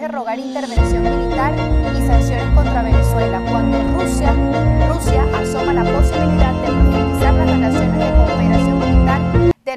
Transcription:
0.00 0.22 A#3 soft
0.00 reverse cymbal soft
0.23 0.64 C4 soft
0.65 0.78 A#3 soft
0.76 1.25 A#1 soft
0.76 1.25 A#2 soft
0.76 5.03 A#3 soft
0.76 1.31 F4 medium
0.76 5.03 F4 soft
0.76 0.85 A#4 soft
0.76 5.03 A#4 soft
0.76 0.86 C#5 soft
0.76 0.85 F5 soft
0.76 5.02 F5 soft
0.76 taiko medium
0.76 impact medium
1.04 1.12 A#4 soft
1.04 1.12 C#5 soft
1.04 1.13 F5 soft
1.30 1.79 A#1 soft
1.30 1.78 A#2 soft
1.30 1.85 D#4 medium
1.30 1.40 A#4 soft
1.30 1.39 C#5 soft
1.30 1.38 F5 soft
1.57 1.66 A#4 soft
1.57 1.66 C#5 soft
1.57 1.65 F5 soft
1.71 taiko medium
1.85 2.32 A#1 soft
1.85 2.32 A#2 soft
1.85 2.39 C#4 medium
1.85 1.94 A#4 soft
1.85 1.93 C#5 soft
1.85 1.93 F5 soft
2.11 2.20 A#4 soft
2.11 2.21 C#5 soft
2.11 2.21 F5 soft
2.11 taiko medium
2.38 2.86 A#1 soft
2.38 2.86 A#2 soft
2.38 2.92 C4 medium
2.38 2.48 A#4 soft
2.38 2.47 C#5 soft
2.38 2.46 F5 soft
2.52 taiko medium
2.65 2.74 A#4 soft
2.65 2.75 C#5 soft
2.65 2.73 F5 soft
2.91 3.39 A#1 medium
2.91 3.39 A#2 soft
2.91 3.46 A#3 medium
2.91 3.01 A#4 soft
2.91 3.01 C#5 soft
2.91 3.00 F5 soft
2.91 taiko medium
3.18 3.26 A#4 soft
3.18 3.28 C#5 soft
3.18 3.28 F5 soft
3.45 3.93 A#1 soft
3.45 3.93 A#2 medium
3.45 4.00 C#4 medium
3.45 3.54 A#4 soft
3.45 3.54 C#5 soft
3.45 3.55 F5 soft
3.72 3.80 A#4 soft
3.72 3.81 C#5 soft
3.72 3.81 F5 soft
3.85 taiko medium
3.99 4.47 A#1 medium
3.99 4.46 A#2 soft
3.99 4.26 C4 medium
3.99 4.07 A#4 soft
3.99 4.08 C#5 soft
3.99 4.08 F5 soft
4.26 4.54 C#4 medium
4.26 4.34 A#4 soft
4.26 4.35 C#5 soft
4.26 4.34 F5 soft
4.26 taiko medium
4.52 5.00 A#1 medium
4.52 5.00 A#2 medium
4.52 4.93 D#4 medium
4.52 4.61 A#4 soft
4.52 4.60 C#5 soft
4.52 4.61 F5 soft
4.66 taiko medium
4.80 4.88 A#4 soft
4.80 4.88 C#5 soft
4.80 4.88 F5 soft
4.93 5.06 C#4 medium
5.05 5.53 F1 medium
5.05 5.53 F2 medium
5.05 9.35 A3 medium
5.05 9.31 F4 soft
5.05 5.59 A4 medium
5.05 5.15 A4 soft
5.05 5.15 C5 medium
5.05 9.35 C5 soft
5.05 5.14 F5 soft
5.05 9.31 F5 medium
5.05 taiko medium
5.33 5.42 A4 soft
5.33 5.42 C5 medium
5.33 5.41 F5 soft
5.59 6.07 F1 medium
5.59 6.07 F2 medium
5.59 5.97 F4 medium
5.59 5.68 A4 soft
5.59 5.67 C5 soft
5.59 5.67 F5 soft
5.85 5.96 A4 medium
5.85 5.94 C5 soft
5.85 5.93 F5 soft
5.99 taiko medium
6.12 6.60 F1 medium
6.12 6.60 F2 medium
6.12 6.66 D#4 medium
6.12 6.21 A4 medium
6.12 6.21 C5 medium
6.12 6.20 F5 medium
6.39 6.48 A4 soft
6.39 6.48 C5 medium
6.39 6.47 F5 soft
6.39 taiko medium
6.66 7.14 F1 medium
6.66 7.14 F2 medium
6.66 7.20 C#4 medium
6.66 6.75 A4 soft
6.66 6.74 C5 medium
6.66 6.74 F5 medium
6.80 taiko medium
6.93 7.02 A4 medium
6.93 7.01 C5 soft
6.93 7.01 F5 soft
7.19 7.67 F1 medium
7.19 7.68 F2 medium
7.19 7.74 C4 medium
7.19 7.29 A4 medium
7.19 7.28 C5 medium
7.19 7.28 F5 medium
7.19 taiko medium
7.47 7.55 A4 medium
7.47 7.55 C5 medium
7.47 7.55 F5 medium
7.73 8.21 F1 medium
7.73 8.21 F2 medium
7.73 8.27 D#4 loud
7.73 7.82 A4 medium
7.73 7.82 C5 soft
7.73 7.81 F5 medium
8.00 8.08 A4 medium
8.00 8.09 C5 medium
8.00 8.08 F5 medium
8.14 taiko medium
8.27 8.74 F1 medium
8.27 8.75 F2 medium
8.27 8.81 C#4 medium
8.27 8.35 A4 medium
8.27 8.36 C5 medium
8.27 8.36 F5 medium
8.53 8.63 A4 soft
8.53 8.64 C5 medium
8.53 8.61 F5 medium
8.53 taiko medium
8.80 9.28 F1 medium
8.80 9.28 F2 medium
8.80 9.08 C4 medium
8.80 8.88 A4 medium
8.80 8.89 C5 medium
8.80 8.89 F5 medium
8.94 taiko medium
9.07 9.15 A4 medium
9.07 9.16 C5 medium
9.07 9.16 F5 medium
9.33 9.40 A#1 medium
9.33 9.51 A#2 medium
9.33 9.40 A#2 medium
9.33 9.51 A#3 medium
9.33 9.51 F4 loud
9.33 9.51 F4 medium
9.33 9.40 A#4 medium
9.33 9.51 A#4 medium
9.33 9.51 C#5 medium
9.33 9.51 F5 medium
9.33 taiko medium

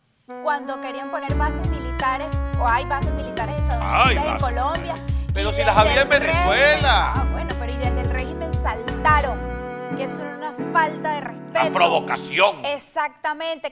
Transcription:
0.29 0.65 B3 medium
0.64 1.35 C#4 medium
1.28 1.98 B1 loud
1.28 1.80 D3 medium
1.28 1.80 F#3 medium
1.28 1.81 A3 medium
1.28 1.81 C#4 medium
1.28 1.81 E4 medium
1.28 kick loud
1.28 closed hi-hat medium
1.33 1.60 D4 medium
1.61 1.69 F#4 medium
1.61 kick medium
1.61 closed hi-hat medium
1.67 2.04 E4 medium
1.98 2.51 A1 medium
1.98 2.73 C#4 medium
1.98 cross-stick loud
1.98 closed hi-hat medium
2.21 closed hi-hat medium
2.32 kick medium
2.32 closed hi-hat medium
2.53 muted upright bass stroke soft
2.53 kick medium
2.68 3.20 G#1 medium
2.68 3.04 F4 loud
2.68 closed hi-hat medium
3.01 3.44 F#3 medium
3.01 3.44 G#3 medium
3.01 3.45 A3 medium
3.01 3.45 C4 medium
3.01 3.45 D#4 medium
3.01 kick medium
3.01 closed hi-hat medium
3.07 3.43 D#4 medium
3.24 muted upright bass stroke soft
3.37 4.02 C2 medium
3.37 cross-stick loud
3.37 closed hi-hat medium
3.41 4.11 D4 medium
3.58 kick medium
3.71 closed hi-hat medium
4.04 4.71 C#2 loud
4.04 4.31 E3 medium
4.04 4.31 G3 medium
4.04 4.31 B3 medium
4.04 4.32 C#4 medium
4.04 4.32 E4 medium
4.04 kick medium
4.04 closed hi-hat medium
4.10 5.45 C#4 medium
4.40 kick medium
4.40 closed hi-hat medium
4.74 5.27 B1 medium
4.74 cross-stick loud
4.74 closed hi-hat medium
4.96 cross-stick soft
4.96 closed hi-hat medium
5.08 kick medium
5.08 closed hi-hat medium
5.29 muted upright bass stroke soft
5.29 kick medium
5.43 5.96 F#1 medium
5.43 closed hi-hat medium
5.74 6.75 E3 medium
5.74 6.75 G3 medium
5.74 5.81 A#3 medium
5.74 6.46 C#4 medium
5.74 6.75 A#4 medium
5.78 6.17 B3 medium
5.78 6.76 F#4 medium
5.78 kick medium
5.78 closed hi-hat medium
6.00 muted upright bass stroke soft
6.12 6.78 A#1 medium
6.12 6.83 C#4 medium
6.12 cross-stick loud
6.12 closed hi-hat medium
6.33 kick medium
6.45 6.97 D3 medium
6.45 6.98 F#3 medium
6.45 6.98 A3 medium
6.45 6.98 C#4 medium
6.45 6.99 E4 medium
6.45 closed hi-hat medium
6.81 7.47 B1 medium
6.81 6.99 D4 medium
6.81 kick loud
6.81 closed hi-hat medium
7.14 7.41 D3 medium
7.14 7.42 F#3 medium
7.14 7.42 A3 medium
7.14 7.42 C#4 medium
7.14 7.43 E4 medium
7.14 7.49 E4 loud
7.14 kick medium
7.14 closed hi-hat medium
7.50 8.03 C#2 medium
7.50 8.23 C#4 medium
7.50 cross-stick loud
7.50 closed hi-hat medium
7.72 closed hi-hat medium
7.83 8.82 D3 medium
7.83 8.82 F#3 medium
7.83 8.83 A3 medium
7.83 8.83 C#4 medium
7.83 8.83 F#4 medium
7.83 kick medium
7.83 closed hi-hat medium
8.04 muted upright bass stroke soft
8.04 kick medium
8.19 8.72 D2 medium
8.19 11.65 B3 medium
8.19 closed hi-hat medium
8.53 kick medium
8.53 closed hi-hat medium
8.74 muted upright bass stroke soft
8.86 9.54 A#1 medium
8.86 9.85 D3 medium
8.86 9.86 F#3 medium
8.86 9.86 A3 medium
8.86 9.86 C#4 medium
8.86 9.86 F#4 medium
8.86 cross-stick loud
8.86 closed hi-hat medium
9.09 kick medium
9.21 closed hi-hat medium
9.90 10.17 D3 medium
9.90 10.17 F#3 medium
9.90 10.18 A3 medium
9.90 10.18 C#4 medium
9.90 10.18 E4 medium
10.58 11.57 D3 medium
10.58 11.58 F#3 medium
10.58 11.58 A3 medium
10.58 11.58 C#4 medium
10.58 11.59 E4 medium
11.61 12.32 D3 medium
11.61 12.32 F#3 medium
11.61 12.32 A3 medium
11.61 12.33 C#4 medium
11.61 12.33 F#4 medium

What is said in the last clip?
cuando querían poner bases militares, o hay bases militares estadounidenses en Colombia. Pero si las había en Venezuela. ah, bueno, pero y desde el régimen saltaron que eso era una falta de respeto. La provocación. Exactamente,